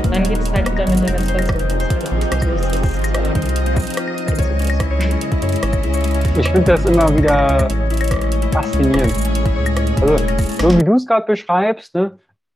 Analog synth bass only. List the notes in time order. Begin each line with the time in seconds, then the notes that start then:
0.04 D#1
0.87 G#1
1.08 F1
2.11 A#1
2.32 C2
2.52 F1
2.94 G#1
3.35 C2
3.77 C2
4.39 C#2
5.42 F#2
5.63 G#1
5.83 C#2
6.25 E2
6.66 G#1
7.49 C#2
7.70 A1
8.73 C#2
8.94 E1
9.14 A1
9.56 C#2
9.97 E1
10.39 E1
10.59 A1
10.70 E1